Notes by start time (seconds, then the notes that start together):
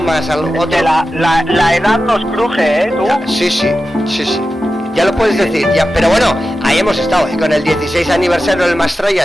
Already playing: E2 E3 C4 G4
0.04 C4
0.40 E3
0.77 C4
1.15 E3
1.49 D2 G4
1.85 A3 F4 A4
2.23 C4 F4
2.57 A3 F4
2.90 C4 F4 C5
3.27 A3 F4
3.59 D2 D5
3.94 A3 F4
4.27 C4 F4 G4
4.62 A3 F4
4.96 C4 F4
5.30 A3 F4
5.63 F2 D5
5.98 A3 E4
6.29 C4 E4
6.64 A3 E4
6.97 C4 E4 C5
7.32 A3 E4
7.67 E2 A4
8.06 C4 D4
8.40 C4 D4 G4
8.80 C4 D4